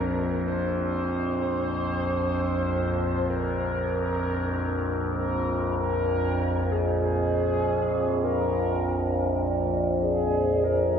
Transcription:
Already playing: A#1 F2 F4 A#4
0.48 C5
0.82 C5
3.30 A#4
5.18 A#4
5.78 A#4
6.72 G#4
7.00 G#4
8.24 A#4
10.01 G#4
10.64 A#4

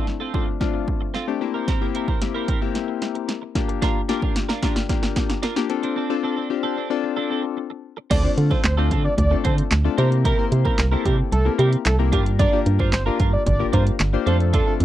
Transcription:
Already playing: A3 C4 D4 E4
0.07 muted clean electric guitar stroke, snare
0.20 C4 F4 A4
0.34 A3 C4 D4 F4 A4, kick
0.47 muted clean electric guitar stroke
0.60 A3 C4 D4 F4, muted clean electric guitar stroke, kick, snare
0.74 muted clean electric guitar stroke
0.88 kick
1.01 muted clean electric guitar stroke
1.14 C4 F4 A4, snare
1.27 A3 C4 D4 G4, muted clean electric guitar stroke
1.41 A#3 C4 E4 G4, muted clean electric guitar stroke
1.54 C4 E4 A#4
1.68 C4 E4 A#4, kick, snare, closed hi-hat
1.81 A#3 C4 E4 G4
1.94 C4 E4 A#4, closed hi-hat
2.08 C4 E4 A#4, kick
2.21 A#3 C4 E4 G4, muted clean electric guitar stroke, snare, closed hi-hat
2.35 C4 E4 A#4
2.48 C4 E4 A#4, kick, closed hi-hat
2.61 A#3 C4 E4 G4, muted clean electric guitar stroke
2.75 muted clean electric guitar stroke, snare, closed hi-hat
2.88 muted clean electric guitar stroke
3.02 snare, closed hi-hat
3.15 muted clean electric guitar stroke, closed hi-hat
3.28 muted clean electric guitar stroke, snare, closed hi-hat
3.42 muted clean electric guitar stroke
3.55 A#3 D4 F4 G4, kick, snare, closed hi-hat
3.69 muted clean electric guitar stroke, closed hi-hat
3.82 D4 F4 A#4, kick, snare, closed hi-hat
4.09 A#3 D4 F4 G4 A#4, snare, closed hi-hat
4.22 D4 F4 A#4, kick
4.36 muted clean electric guitar stroke, snare, closed hi-hat
4.49 D4 F4 A#4, snare
4.62 A#3 D4 F4 G4 A#4, kick, snare, closed hi-hat
4.76 muted clean electric guitar stroke, snare
4.89 A#3 D4 F4 G4, muted clean electric guitar stroke, kick, snare, closed hi-hat
5.03 muted clean electric guitar stroke, snare
5.16 kick, snare, closed hi-hat
5.29 muted clean electric guitar stroke, snare, closed hi-hat
5.43 D4 F4 A#4, snare, closed hi-hat
5.56 A#3 D4 F4 G4, muted clean electric guitar stroke, snare
5.69 C4 D4 F4 A4, muted clean electric guitar stroke, closed hi-hat
5.83 C4 D4 A4, closed hi-hat
5.96 C4 D4 A4
6.10 C4 D4 F4 A4
6.23 C4 D4 A4
6.36 C4 D4 A4
6.50 C4 D4 F4 G4, muted clean electric guitar stroke
6.63 C4 D4 A4
6.76 C4 D4 A4
6.90 C4 D4 F4 A4, muted clean electric guitar stroke
7.03 muted clean electric guitar stroke
7.17 C4 D4 A4
7.30 C4 D4 A4
7.44 muted clean electric guitar stroke
7.57 muted clean electric guitar stroke
7.70 muted clean electric guitar stroke
7.97 muted clean electric guitar stroke
8.10 D2 C4 F4 A4 D5, kick, closed hi-hat, crash
8.24 A3 C4 D4 F4 A4, muted clean electric guitar stroke
8.37 D3, muted clean electric guitar stroke, closed hi-hat
8.51 C4 F4 A4 C5, kick
8.64 D2 C5, snare, clap, closed hi-hat
8.77 A3 C4 D4 F4 A4
8.91 D3 C4 F4 A4, kick, closed hi-hat
9.04 D5, muted clean electric guitar stroke
9.18 D2 D5, muted clean electric guitar stroke, kick, closed hi-hat
9.31 A3 C4 D4 F4 A4, muted clean electric guitar stroke
9.44 D3 C4 F4 A4 C5, kick, closed hi-hat
9.58 muted clean electric guitar stroke, closed hi-hat
9.71 D2, snare, clap, closed hi-hat
9.85 A3 C4 D4 F4 A4, muted clean electric guitar stroke
9.98 C3 A#3 C4 E4 G4 A#4 C5, closed hi-hat
10.11 muted clean electric guitar stroke, closed hi-hat
10.25 C4 E4 A#4, kick, closed hi-hat
10.38 A#3 C4 E4 G4 C5, muted clean electric guitar stroke
10.52 C3, muted clean electric guitar stroke, closed hi-hat
10.65 C4 E4 A#4, kick
10.78 C2, muted clean electric guitar stroke, snare, clap, closed hi-hat
10.92 A#3 C4 E4 G4 A4 A#4
11.05 C3 C4 E4 G4 A#4, kick, closed hi-hat
11.18 muted clean electric guitar stroke
11.32 C2 A4, muted clean electric guitar stroke, closed hi-hat
11.45 A#3 C4 E4 G4 A#4, muted clean electric guitar stroke
11.59 C3 C4 E4 G4 A#4, closed hi-hat
11.72 muted clean electric guitar stroke, closed hi-hat
11.86 C2 A4, muted clean electric guitar stroke, snare, clap, closed hi-hat
11.99 A#3 C4 E4 G4 A#4, muted clean electric guitar stroke
12.12 G2 A#3 D4 F4 G4 A#4, kick, closed hi-hat
12.26 muted clean electric guitar stroke, closed hi-hat
12.39 D4 F4 A#4 D5, kick, closed hi-hat
12.53 A#3 D4 F4 G4 A#4, muted clean electric guitar stroke
12.66 G2, muted clean electric guitar stroke, closed hi-hat
12.79 D4 F4 A#4 C5, kick
12.93 G1 C5, muted clean electric guitar stroke, snare, clap, closed hi-hat
13.06 A#3 D4 F4 G4 A#4
13.19 G2 D4 F4 A#4, kick, closed hi-hat
13.33 D5, muted clean electric guitar stroke
13.46 G1 D5, muted clean electric guitar stroke, kick, closed hi-hat
13.60 A#3 D4 F4 G4 A#4, muted clean electric guitar stroke
13.73 G2 D4 F4 A#4 C5, kick, closed hi-hat
13.86 muted clean electric guitar stroke, closed hi-hat
14.00 G1, snare, clap, closed hi-hat
14.13 A#3 D4 F4 G4 C5, muted clean electric guitar stroke
14.26 F2 A3 C4 D4 F4 A4 C5, closed hi-hat
14.40 muted clean electric guitar stroke, closed hi-hat
14.53 D4 F4 A4, kick, closed hi-hat
14.67 A3 C4 D4 F4 A4, muted clean electric guitar stroke
14.80 F2, muted clean electric guitar stroke, closed hi-hat

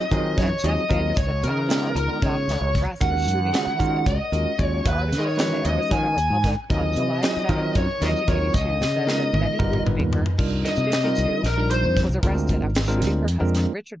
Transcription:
Already playing: D#5
0.11 D#3 F#3 C4 D#4 F4 G#4, kick, closed hi-hat
0.38 F#2 C#5, kick, snare, closed hi-hat
0.64 D#2 F#3 C4 D#4 F4 G#4 D#5, closed hi-hat
0.89 D#2 F#3 C4 D#4 F4 A#4, kick, closed hi-hat
1.17 C#2 C#5, kick, closed hi-hat
1.43 C#3 A#4, closed hi-hat
1.69 G#3 B3 D#4 F4 A#4, snare, closed hi-hat
1.95 C#2 A#4, closed hi-hat
2.22 C#3 C#5, kick, closed hi-hat
2.48 C#2, snare, closed hi-hat
2.61 C#2
2.75 kick, snare, closed hi-hat
3.00 D#2 G#3 C#4 D#4 F#4 A#4 F#5, kick, closed hi-hat
3.27 F#2, closed hi-hat
3.53 G#3 C#4 F4 F#4 G#4, snare, closed hi-hat
3.66 muted fretless electric bass stroke
3.79 D#3 G#3 C#4 F4 F#4 A#4, kick, closed hi-hat
4.06 C#2 D#5, kick, closed hi-hat
4.32 D#2 G#3 C#4 F4 F#4 A#4, closed hi-hat
4.58 D#2 G#3 C#4 F4 F#4 C#5, kick, closed hi-hat
4.66 C#5
4.85 D#2 B4, kick, closed hi-hat
5.12 D#3, snare, closed hi-hat
5.18 D#5
5.26 C#5
5.37 G#3 C#4 D#4 F#4 B4, snare, closed hi-hat
5.65 D#2 D#5, closed hi-hat
5.91 D#3 G#5, kick, closed hi-hat
6.17 D#2, closed hi-hat
6.30 G#2
6.44 kick, snare, closed hi-hat
6.70 D#2 F#3 C4 D#4 F4 A#4 D#5, kick, closed hi-hat
6.96 C3, closed hi-hat
7.23 F#3 C4 D#4 F4 G#4, snare, closed hi-hat
7.36 muted fretless electric bass stroke
7.49 D#3 F#3 C4 D#4 F4 A#4, kick, closed hi-hat
7.75 F#2 C#5, kick, closed hi-hat
8.01 D#2 F#3 C4 D#4 F4 A#4 D#5, snare, closed hi-hat
8.28 D#2 F#3 C4 D#4 F4 A#4 C#5, kick, closed hi-hat
8.54 C#2 D#5, kick, closed hi-hat
8.81 C#3, snare
9.07 G#3 B3 D#4 F4 A#4, snare
9.33 G#1, high tom
9.59 G1 G3 B3 D#4 F4 A#4, kick, mid tom
9.73 mid tom
9.86 G1 B4, mid tom
9.99 D#2, floor tom
10.13 floor tom
10.26 floor tom
10.38 C2 G3 D4 D#4 F4 A#4, kick, crash
10.65 D#5, snare, closed hi-hat
10.77 C3
10.92 snare, closed hi-hat
11.04 G3 C4 D#4 F4 A#4
11.18 C2, closed hi-hat
11.43 A#1 A#4, snare, closed hi-hat
11.57 G3 D4 D#4 F4 A#4
11.71 C5, closed hi-hat
11.83 F2
11.97 kick, snare, closed hi-hat
12.09 C2
12.23 D2 G#3 C4 D4 F4 A#4, kick, closed hi-hat
12.49 kick, closed hi-hat
12.62 G#1
12.75 snare, closed hi-hat
12.88 G#3 C4 D4 F4 A#4
13.01 D2, snare, closed hi-hat
13.28 F2, closed hi-hat
13.40 F2 G#3 C4 D4 F4 A#4
13.55 snare, closed hi-hat

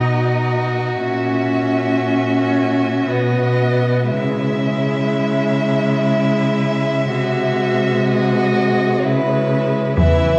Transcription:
Already playing: B2 D#4 F#4 D#5
1.02 A#2 C#4 E5
3.09 B2 B3 D#5
4.10 C#3 G#3 E4 E5
7.11 C3 F#4
8.08 D#5
9.03 C#3 E4 B4
9.97 E2 E3 E4 E5

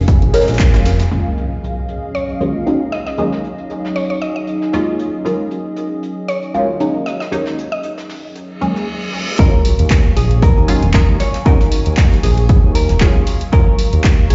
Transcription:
Already playing: F1 G#3 A#3 C#4 D#4 G#4 A#4 C#5 F5 G#5
0.08 kick, closed hi-hat
0.22 A#1, closed hi-hat
0.33 G#3 A#3 C#4 A#4, snare, closed hi-hat, open hi-hat
0.41 snare, closed hi-hat
0.48 A#1, snare, closed hi-hat
0.54 snare, closed hi-hat
0.59 kick, snare, clap, closed hi-hat
0.74 F1 G#3 A#3 C#4 F4, snare, closed hi-hat
0.85 snare, closed hi-hat, open hi-hat
0.99 snare, closed hi-hat
1.11 D#2 F#3 G#3 A#3 C#4 D#4 F4 G#4 D#5 F5, closed hi-hat, impact
1.17 F#3
1.38 closed hi-hat
1.45 C#5
1.64 closed hi-hat
1.88 closed hi-hat
2.15 C#5, closed hi-hat
2.29 closed hi-hat
2.40 D#2 F#3 G#3 A#3 C#4 F4, closed hi-hat
2.66 D#2 F#3 G#3 A#3 C#4 D#4, closed hi-hat
2.92 D#5, snare, closed hi-hat
3.06 D#5, snare
3.17 D#2 F#3 G#3 A#3 C#4 D#4, closed hi-hat
3.32 snare
3.44 closed hi-hat
3.58 closed hi-hat
3.70 closed hi-hat
3.85 snare
3.96 C#5, snare, open hi-hat
4.10 C#5
4.21 D#5, closed hi-hat
4.36 D#5
4.47 closed hi-hat
4.62 snare
4.73 D#2 F#3 G#3 A#3 C#4 F4, closed hi-hat
4.98 D#5, closed hi-hat
5.25 D#2 F#3 G#3 A#3 C#4 F4, closed hi-hat
5.51 closed hi-hat
5.76 closed hi-hat
6.03 closed hi-hat
6.28 C#5, closed hi-hat
6.43 closed hi-hat
6.54 D#2 F#3 G#3 A#3 C#4 F4, closed hi-hat
6.80 D#2 F#3 G#3 A#3 C#4 D#4, closed hi-hat
7.06 D#5, snare, closed hi-hat
7.20 D#5, snare
7.31 D#2 F#3 G#3 A#3 C#4 D#4, closed hi-hat
7.46 snare
7.58 closed hi-hat
7.72 D#5, closed hi-hat
7.83 closed hi-hat
7.98 snare
8.09 snare, open hi-hat
8.35 closed hi-hat, reverse cymbal
8.61 D#2 F#3 G#3 A#3 C#4 G#4, closed hi-hat
8.76 snare
9.38 D#2 F#3 G#3 C#4 F4 A#4 F5 G#5 C#6, kick, closed hi-hat, impact
9.65 closed hi-hat, open hi-hat
9.79 D#2, closed hi-hat
9.90 kick, snare, clap, closed hi-hat
10.17 A#1 G#4, closed hi-hat, open hi-hat
10.31 closed hi-hat
10.42 A#4, kick, closed hi-hat
10.57 D#2, closed hi-hat
10.68 F#3 G#3 C#4 F4, closed hi-hat, open hi-hat
10.83 D#1, closed hi-hat
10.94 F#3 G#3 C#4 D#4 A#4, kick, snare, clap, closed hi-hat
11.08 D#2
11.20 C#5, snare, closed hi-hat, open hi-hat
11.34 snare, closed hi-hat
11.45 D#2 F#3 G#3 C#4 D#4 A#4, kick, closed hi-hat
11.61 snare
11.71 closed hi-hat, open hi-hat
11.86 D#2, closed hi-hat
11.97 kick, snare, clap, closed hi-hat
12.12 snare
12.23 A#1 G#4, snare, open hi-hat
12.38 closed hi-hat
12.49 kick, closed hi-hat
12.63 D#2
12.75 A#4, closed hi-hat, open hi-hat
12.89 D#1, snare, closed hi-hat
13.01 F#3 G#3 C#4 F4 G#4, kick, snare, clap, closed hi-hat
13.15 D#2
13.26 closed hi-hat, open hi-hat
13.41 closed hi-hat
13.52 D#2 F#3 G#3 C#4 F4 A#4 A#5, kick, closed hi-hat
13.79 closed hi-hat, open hi-hat
13.93 D#2, closed hi-hat
14.04 kick, snare, clap, closed hi-hat
14.30 A#1 G#4, closed hi-hat, open hi-hat

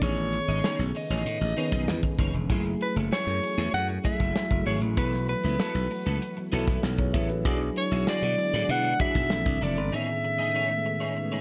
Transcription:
Already playing: A3
0.00 A1 C#3 D#3 B3 C#4 D#4 G#4 C#5, kick, closed hi-hat
0.17 muted clean electric guitar stroke, closed hi-hat
0.33 muted clean electric guitar stroke, closed hi-hat
0.48 G#1 D#4 G#4 D#5, closed hi-hat
0.64 D#4 G#4 C#5, snare
0.79 B1, muted clean electric guitar stroke, snare, closed hi-hat
0.95 D#5, muted clean electric guitar stroke, open hi-hat
1.10 A1 D#4 G#4 C#5, snare, closed hi-hat
1.25 A2, muted clean electric guitar stroke, closed hi-hat
1.41 A1, muted clean electric guitar stroke, closed hi-hat
1.56 D#3 B3 C#4 D#4 G#4 B4 C#5, closed hi-hat
1.72 B1 D#4 G#4 D#5, kick, snare, closed hi-hat
1.87 E2, muted clean electric guitar stroke, snare
2.03 muted clean electric guitar stroke, kick, closed hi-hat
2.19 F#1 D#4 G#4 C#5, kick, open hi-hat
2.34 E1, muted clean electric guitar stroke, closed hi-hat
2.49 F#1 E3 F#3 A3 C#4 E4 F#4 G#4, kick, closed hi-hat
2.65 muted clean electric guitar stroke, closed hi-hat
2.81 B4, muted clean electric guitar stroke, closed hi-hat
2.96 F#1 A3 E4 A4, closed hi-hat
3.11 A3 E4 G#4 C#5, snare
3.27 F#2, muted clean electric guitar stroke, snare, closed hi-hat
3.42 muted clean electric guitar stroke, open hi-hat
3.58 E2 A3 E4 G#4, snare, closed hi-hat
3.74 F#2 F#5, muted clean electric guitar stroke, closed hi-hat
3.89 muted clean electric guitar stroke, closed hi-hat
4.04 F#3 A3 E4 G#4 E5, kick, closed hi-hat
4.20 F#1 A3 E4 A4, kick, closed hi-hat
4.35 muted clean electric guitar stroke, snare
4.50 F#1, muted clean electric guitar stroke, kick, closed hi-hat
4.66 G#1 A3 E4 G#4 C#5, open hi-hat
4.81 A1, muted clean electric guitar stroke, closed hi-hat
4.97 B1 F#3 B3 E4 G#4 A4 B4, kick, closed hi-hat
5.05 A4
5.13 muted clean electric guitar stroke, snare, closed hi-hat
5.28 B4, muted clean electric guitar stroke, closed hi-hat
5.44 C#2 B3 E4 B4, closed hi-hat
5.59 B3 E4 A4, snare
5.75 B1, muted clean electric guitar stroke, snare, closed hi-hat
5.90 muted clean electric guitar stroke, open hi-hat
6.06 C#2 B3 E4 A4, closed hi-hat
6.21 muted clean electric guitar stroke, closed hi-hat
6.37 muted clean electric guitar stroke, closed hi-hat
6.52 B1 F#3 B3 E4 A4, closed hi-hat
6.67 B3 E4 B4, kick, snare, closed hi-hat
6.83 B1, muted clean electric guitar stroke, snare
6.98 G#4 C#5, muted clean electric guitar stroke, kick, closed hi-hat
7.13 A1 B3 E4 A4 B4 E5, kick, open hi-hat
7.29 F#4 B4, muted clean electric guitar stroke, closed hi-hat
7.44 B1 D3 F#3 G#3 B3 D4 E4 F#4 G#4 D5, kick, closed hi-hat
7.61 muted clean electric guitar stroke, closed hi-hat
7.76 C#5, muted clean electric guitar stroke, closed hi-hat
7.91 B1 F#4 G#4 E5, closed hi-hat
8.07 F#4 G#4 D5, snare
8.22 B2, muted clean electric guitar stroke, snare, closed hi-hat
8.38 muted clean electric guitar stroke, open hi-hat
8.53 A2 F#4 G#4 D5, snare, closed hi-hat
8.69 B2 F#5, muted clean electric guitar stroke, closed hi-hat
8.84 muted clean electric guitar stroke, closed hi-hat
8.99 F#3 D4 E4 F#4 G#4 D5 E5, kick, closed hi-hat
9.14 B1 F#4 G#4 E5, kick, closed hi-hat
9.30 A#1 E3 A3 C4 D4, snare
9.46 C2, muted clean electric guitar stroke, kick, closed hi-hat
9.61 F1 E4 A4 D5, open hi-hat
9.77 G1, muted clean electric guitar stroke, closed hi-hat
9.92 A2 C#3 D#3 G#3 B3 C#4 D#4 G#4 C#5 E5
10.09 muted clean electric guitar stroke
10.24 muted clean electric guitar stroke
10.39 D#4 G#4 D#5
10.55 D#4 G#4 C#5
10.70 muted clean electric guitar stroke
10.85 muted clean electric guitar stroke
11.00 D#4 G#4 C#5
11.16 muted clean electric guitar stroke
11.32 D#4 G#4 C#5

